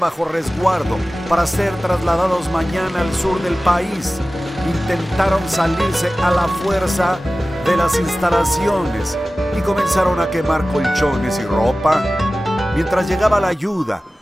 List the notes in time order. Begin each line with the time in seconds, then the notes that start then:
0.45 A2 F#3 C#4 E4 F#4 A4 C#5 F#5, kick, cross-stick, ride
0.60 A4 C#5 F#5
0.72 muted cavaquinho stroke, cross-stick, ride
0.83 F#3 C#4 E4 A4 C#5 F#5, kick, ride
0.99 E3 F#4 A4 C#5 F#5, kick, cross-stick, ride
1.13 F#3 C#4 E4 A4 C#5 F#5
1.25 F#4 A4 C#5 F#5, cross-stick, ride
1.38 A4 C#5 F#5, kick, ride
1.53 A2 F#3 C#4 E4 F#4 A4 C#5 F#5, kick, cross-stick, ride
1.67 A4 C#5 F#5
1.79 muted cavaquinho stroke, cross-stick, ride
1.91 F#3 C#4 E4 A4 C#5 F#5, kick, ride
2.05 E3, kick, cross-stick, ride
2.20 F#3 C#4 E4 A4 C#5 F#5
2.32 cross-stick, ride
2.44 A4 C#5 F#5, kick, ride
2.59 C#3 G3 B3 E4 G4 B4 C#5 E5, kick, cross-stick, ride
2.74 B4 C#5 E5
2.85 muted cavaquinho stroke, cross-stick, ride
2.97 G3 B3 E4 B4 C#5 E5, kick, ride
3.12 C#3 G4 B4 C#5 E5, kick, cross-stick, ride
3.26 G3 B3 E4 B4 C#5 E5
3.38 G4 B4 C#5 E5, cross-stick, ride
3.50 B4 C#5 E5, kick, ride
3.65 F#3 D4 E4 A#4 C#5 F#5, kick, cross-stick, ride
3.80 A#4 C#5 F#5
3.92 muted cavaquinho stroke, cross-stick, ride
4.04 D4 E4 A#4 C#5 F#5, kick, ride
4.19 C#3, kick, cross-stick, ride
4.33 D4 E4 A#4 C#5 F#5
4.46 cross-stick, ride
4.57 F#3 C#4 E4 A#4 C#5 F#5, kick, ride
4.72 A2 F#4 A4 C#5 F#5, kick, cross-stick, crash
4.86 A4 C#5 F#5
4.99 muted cavaquinho stroke, cross-stick, ride
5.11 F#3 C#4 E4 A4 C#5 F#5, kick, ride
5.26 E3 F#4 A4 C#5 F#5, kick, cross-stick, ride
5.41 A4 C#5 F#5
5.51 F#3 C#4 E4 F#4 A4 C#5 E5 F#5, cross-stick, ride
5.65 A4 C#5 F#5, kick, cross-stick, ride
5.79 A2 F#3 C#4 E4 F#4 A4 C#5 F#5, kick, ride
5.94 A4 B4 C#5 F#5, cross-stick
6.06 muted cavaquinho stroke, ride
6.18 F#3 C#4 E4 A4 C#5 F#5, kick, cross-stick, ride
6.33 E3, kick, ride
6.46 A4 C#5 F#5, cross-stick
6.59 F#3 C#4 E4, ride
6.71 A4 C#5 F#5, kick, cross-stick, ride
6.86 C#3 G3 B3 E4 G4 B4 C#5 E5, kick, cross-stick, ride
7.00 B4 C#5 E5
7.12 muted cavaquinho stroke, cross-stick, ride
7.24 G3 B3 E4 B4 C#5 E5, kick, ride
7.39 C#3 G4 B4 C#5 E5, kick, cross-stick, ride
7.53 B4 C#5 E5
7.65 G3 B3 E4 G4 B4 C#5 E5, cross-stick, ride
7.78 B4 C#5 E5, kick, cross-stick, ride
7.93 F#3 D4 E4 A#4 C#5 F#5, kick, ride
8.06 G#4 A#4 C#5 F#5, cross-stick
8.18 muted cavaquinho stroke, ride
8.31 D4 E4 A#4 C#5 F#5, kick, cross-stick, ride
8.45 C#3, kick, ride
8.60 A#4 C#5 F#5, cross-stick
8.71 D4 E4 A#4, ride
8.84 A#4 C#5 F#5, kick, cross-stick, ride
8.98 B3 D4 A4 B4 C#5 D5, kick, cross-stick, ride
9.13 A4 B4 D5
9.25 muted cavaquinho stroke, cross-stick, ride
9.37 D4 A4 B4 C#5 D5, kick, ride
9.51 F#3 D4 A4 B4 D5, kick, cross-stick, ride
9.66 A4 B4 D5
9.78 D4 A4 B4 C#5, cross-stick, ride
9.90 A4 B4 D5, kick, cross-stick, ride
10.05 B3 D4 A4 B4 C#5 D5, kick, ride
10.19 A4 B4 D5, cross-stick
10.32 muted cavaquinho stroke, ride
10.43 D4 A4 B4 C#5 D5, kick, cross-stick, ride
10.59 F#3, kick, ride
10.72 A4 B4 D5, cross-stick
10.84 D4 A4 C#5 F#5, ride
10.97 A4 B4 D5, kick, cross-stick, ride
11.12 E3 G3 D4 E4 F#4 G4 B4 D5, kick, cross-stick, ride
11.26 G3 D4 F#4 G4 B4 D5
11.38 muted cavaquinho stroke, cross-stick, ride
11.50 G3 D4 F#4 G4 B4 D5, kick, ride
11.65 B2 E4 G4 B4 D5, kick, cross-stick, ride
11.79 G4 B4 D5
11.91 G3 D4 E4 F#4 G4 B4 D5 E5, cross-stick, ride
12.04 G4 B4 D5, kick, cross-stick, ride
12.18 A2 G3 C#4 F#4 G4 A4 C#5 G5, kick, ride
12.32 G3 C#4 F#4 A4 C#5 G5, cross-stick
12.44 G3 C#4 F#4 A4, muted cavaquinho stroke, ride
12.57 A4 B4 C#5 G5, kick, cross-stick, ride
12.71 E3, kick, ride
12.86 A4 C#5 G5, cross-stick
12.98 G3 C#4 F#4, ride
13.10 A4 C#5 G5, kick, cross-stick, ride
13.25 D3 B3 D4 E4 F#4 A4 B4 F#5, kick, cross-stick, ride
13.39 A4 B4 F#5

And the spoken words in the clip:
bajo resguardo para ser trasladados mañana al sur del país intentaron salirse a la fuerza de las instalaciones y comenzaron a quemar colchones y ropa. Mientras llegaba la ayuda,